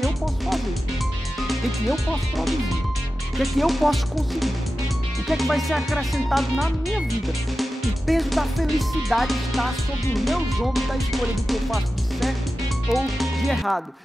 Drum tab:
HH |xxx-x-x-x-x-x-x-|x-x-x-x-x-x-o-x-|xxx-x-x-x-x-x-x-|x-x-x-x-x-x-o-x-|
SD |---ooo-o---ooo-o|---oo------o-ooo|---ooo-o---ooo-o|----o------o-ooo|
BD |o-o---o-o-------|o-o---oo--------|o-o---o-o-------|o-o---oo--------|

HH |xxx-x-x-x-x-x-x-|x-x-x-x-x-xx-xx-|xxx-x-x-x-x-x-x-|
SD |---ooo-o---ooooo|---oo---oo-oo-oo|---ooo-o---ooo-o|
BD |o-o---o-o-------|o-o---oo--o--o--|o-o---o-o-------|